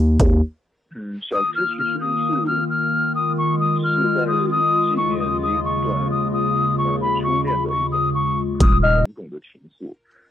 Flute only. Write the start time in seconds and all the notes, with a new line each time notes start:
1.33 D#6
1.55 F6
1.79 F6
2.01 D#6
2.47 F6
2.70 F6
3.15 D#6
3.38 C#6
3.60 D#6
3.84 F6
4.28 D#6
4.51 D#6
4.97 C#6
5.20 D#6
5.43 D#6
5.65 C#6
6.11 D#6
6.33 D#6
6.78 C#6
7.01 B5
7.24 C#6
7.47 B5
7.69 C#6
7.92 D#6
8.15 C#6
8.61 D#6
8.83 F6